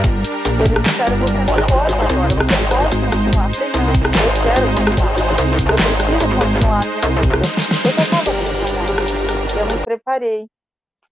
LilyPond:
<<
  \new Staff \with { instrumentName = "Felt piano" } { \time 4/4 \key aes \lydian \tempo 4 = 146 r1 | r1 | r1 | r1 |
r1 | g'4. g'4. r4 | }
  \new Staff \with { instrumentName = "Supersaw synth" } { \time 4/4 \key aes \lydian <g d' bes'>1 | <aes ees' c''>1~ | <aes ees' c''>1~ | <aes ees' c''>1~ |
<aes ees' c''>1 | <g d' bes'>1 | }
  \new Staff \with { instrumentName = "Wobble bass" } { \clef bass \time 4/4 \key aes \lydian r2. r8 aes,,8 | aes,,4 r4 aes,,4 r4 | r2 aes,,4 r4 | aes,,4 r4 aes,,4 r4 |
r1 | g,,1 | }
  \new Staff \with { instrumentName = "Wobble bass" } { \clef bass \time 4/4 \key aes \lydian g,,8 r8 bes,,4 r8 g,,4 r8 | r4 c,4 r4 aes,,8 aes,,8 | aes,,8 r8 c,4 r4 aes,,8 aes,,8 | r4 c,4 r4 aes,,8 aes,,8 |
aes,,8 r8 c,4 r2 | r1 | }
  \new DrumStaff \with { instrumentName = "Drums" } \drummode { \time 4/4 <hh bd>8 hh8 hh8 <hh bd>16 ss16 <hc hh sn>8 hh8 hh8 hh16 ss16 | <hh bd>8 hh8 hh8 <hh bd>16 ss16 <hc hh sn>8 <hh ss>8 hh8 <hh ss>8 | <hh bd>8 hh8 hh8 <hh bd>16 ss16 <hc hh sn>8 hh8 hh8 hh16 ss16 | <hh bd>8 hh8 hh8 <hh bd>16 ss16 <hc hh sn>8 <hh ss>8 hh8 <hh ss>8 |
<hh bd>8 hh8 hh8 <hh bd>16 ss16 \tuplet 3/2 { <hh sn>16 r16 sn16 hh16 sn16 r16 <hh sn>16 r16 sn16 hh16 sn16 r16 } | <cymc hh>8 hh8 hh8 hh16 ss16 hh8 <hh ss>8 hh8 <hh ss>8 | }
>>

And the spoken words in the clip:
Eles disseram: você não pode agora, você pode continuar. Eu falei: não, eu quero voltar. Eu preciso continuar a minha vida. Eu já estava preparada, eu me preparei.